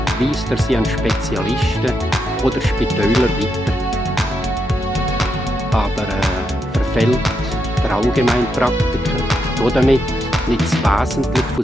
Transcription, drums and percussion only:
0.08 kick, clap, closed hi-hat
0.21 closed hi-hat
0.34 closed hi-hat
0.46 closed hi-hat
0.59 kick, closed hi-hat
0.72 closed hi-hat
0.85 closed hi-hat, high tom
0.98 closed hi-hat
1.11 kick, clap, closed hi-hat
1.23 closed hi-hat, high tom
1.36 closed hi-hat
1.49 closed hi-hat
1.62 kick, closed hi-hat
1.75 closed hi-hat
1.88 closed hi-hat
2.00 closed hi-hat
2.13 kick, clap, closed hi-hat
2.26 closed hi-hat
2.39 closed hi-hat
2.52 closed hi-hat
2.64 kick, closed hi-hat
2.78 closed hi-hat
2.90 closed hi-hat, high tom
3.03 closed hi-hat
3.16 kick, clap, closed hi-hat
3.29 closed hi-hat, high tom
3.41 closed hi-hat
3.54 closed hi-hat
3.67 kick, closed hi-hat
3.80 closed hi-hat
3.93 closed hi-hat
4.06 closed hi-hat, high tom
4.18 kick, clap, closed hi-hat
4.31 closed hi-hat
4.44 closed hi-hat
4.57 closed hi-hat
4.70 kick, closed hi-hat
4.82 closed hi-hat
4.95 closed hi-hat, high tom
5.08 closed hi-hat
5.21 kick, clap, closed hi-hat
5.34 closed hi-hat, high tom
5.47 closed hi-hat
5.59 closed hi-hat
5.72 kick, closed hi-hat
5.85 closed hi-hat
5.98 closed hi-hat
6.11 closed hi-hat
6.23 kick, clap, closed hi-hat
6.36 closed hi-hat
6.49 closed hi-hat
6.62 closed hi-hat
6.75 kick, closed hi-hat
6.88 closed hi-hat
7.00 closed hi-hat, high tom
7.13 closed hi-hat
7.26 kick, clap, closed hi-hat
7.39 closed hi-hat, high tom
7.52 closed hi-hat
7.64 closed hi-hat
7.77 kick, closed hi-hat
7.90 closed hi-hat
8.03 closed hi-hat
8.16 closed hi-hat, high tom
8.29 kick, clap, closed hi-hat
8.41 closed hi-hat
8.54 closed hi-hat
8.67 closed hi-hat
8.80 kick, closed hi-hat
8.93 closed hi-hat
9.06 closed hi-hat, high tom
9.18 closed hi-hat
9.31 kick, clap, closed hi-hat
9.44 clap, closed hi-hat, high tom
9.57 closed hi-hat
9.70 closed hi-hat
9.82 kick, closed hi-hat, high tom
9.95 closed hi-hat
10.08 closed hi-hat
10.21 closed hi-hat
10.34 kick, clap, closed hi-hat
10.47 closed hi-hat
10.60 snare, closed hi-hat
10.72 snare, closed hi-hat
10.85 kick, closed hi-hat, cabasa
10.98 closed hi-hat, cabasa
11.11 closed hi-hat, high tom, cabasa
11.23 closed hi-hat, cabasa
11.36 kick, clap, closed hi-hat, cabasa
11.49 closed hi-hat, high tom, cabasa

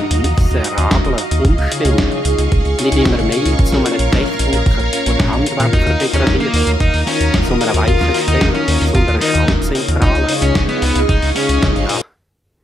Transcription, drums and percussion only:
0.11 closed hi-hat
0.24 closed hi-hat
0.38 kick, closed hi-hat
0.51 closed hi-hat
0.64 closed hi-hat
0.78 closed hi-hat
0.91 kick, snare, closed hi-hat
1.05 closed hi-hat
1.18 closed hi-hat
1.31 closed hi-hat
1.45 kick, closed hi-hat
1.58 closed hi-hat
1.72 closed hi-hat
1.85 closed hi-hat
1.98 kick, snare, closed hi-hat
2.12 closed hi-hat
2.25 closed hi-hat
2.38 closed hi-hat
2.52 kick, closed hi-hat
2.65 closed hi-hat
2.79 closed hi-hat
2.92 closed hi-hat
3.05 kick, snare, closed hi-hat
3.19 closed hi-hat
3.32 closed hi-hat
3.46 closed hi-hat
3.59 kick, closed hi-hat
3.72 snare, closed hi-hat
3.86 closed hi-hat
3.99 closed hi-hat
4.13 kick, snare, closed hi-hat
4.26 closed hi-hat
4.39 closed hi-hat
4.53 closed hi-hat
4.66 kick, closed hi-hat
4.79 closed hi-hat
4.93 closed hi-hat
5.06 closed hi-hat
5.20 kick, snare, closed hi-hat
5.33 closed hi-hat
5.46 closed hi-hat
5.60 closed hi-hat
5.73 kick, closed hi-hat
5.87 closed hi-hat
6.00 open hi-hat
6.13 closed hi-hat
6.27 kick, snare, closed hi-hat
6.40 closed hi-hat
6.54 open hi-hat
6.67 closed hi-hat
6.80 kick, closed hi-hat
6.94 open hi-hat
7.07 open hi-hat
7.21 closed hi-hat
7.34 kick, snare, closed hi-hat
7.47 closed hi-hat
7.61 open hi-hat
7.74 closed hi-hat
7.88 kick, closed hi-hat
8.01 snare, closed hi-hat
8.14 open hi-hat
8.28 closed hi-hat
8.41 kick, snare, closed hi-hat
8.55 closed hi-hat
8.68 open hi-hat
8.81 open hi-hat
8.95 kick, closed hi-hat
9.08 closed hi-hat
9.21 open hi-hat
9.35 closed hi-hat
9.48 kick, snare, closed hi-hat
9.62 closed hi-hat
9.75 open hi-hat
9.88 closed hi-hat
10.02 kick, closed hi-hat
10.15 closed hi-hat
10.29 open hi-hat
10.42 closed hi-hat
10.55 kick, snare, closed hi-hat
10.69 closed hi-hat
10.82 open hi-hat
10.96 closed hi-hat
11.09 kick, closed hi-hat
11.22 open hi-hat
11.36 open hi-hat
11.49 closed hi-hat
11.63 kick, snare, closed hi-hat
11.76 closed hi-hat
11.89 open hi-hat

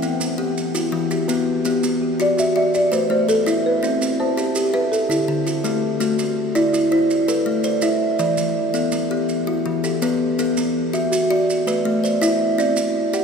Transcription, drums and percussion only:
0.02 maracas
0.21 maracas
0.57 maracas
0.75 maracas
1.11 maracas
1.29 maracas
1.65 maracas
1.83 maracas
2.20 maracas
2.38 maracas
2.74 maracas
2.93 maracas
3.29 maracas
3.47 maracas
3.84 maracas
4.02 maracas
4.38 maracas
4.55 maracas
4.93 maracas
5.11 maracas
5.47 maracas
5.65 maracas
6.01 maracas
6.19 maracas
6.56 maracas
6.74 maracas
7.10 maracas
7.29 maracas
7.64 maracas
7.81 maracas
8.19 maracas
8.37 maracas
8.75 maracas
8.92 maracas
9.29 maracas
9.84 maracas
10.02 maracas
10.39 maracas
10.57 maracas
10.94 maracas
11.13 maracas
11.50 maracas
11.68 maracas
12.05 maracas
12.23 maracas
12.60 maracas
12.76 maracas
13.13 maracas

